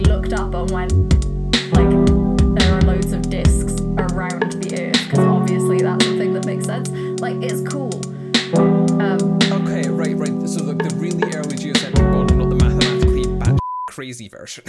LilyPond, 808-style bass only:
\new Staff \with { instrumentName = "808-style bass" } { \clef bass \time 4/4 \key fis \phrygian \tempo 4 = 141 fis,,2 fis,16 fis,,16 fis,,4 r8 | e,,8. e,,8 fis,,16 e,,8 e,16 e,,16 e,,4. | e,,4.~ e,,16 r2 r16 | r1 |
r1 | r1 | r1 | fis,,8 e,,16 fis,,8. fis,,8 r8 fis,,4 cis16 fis,,16 | }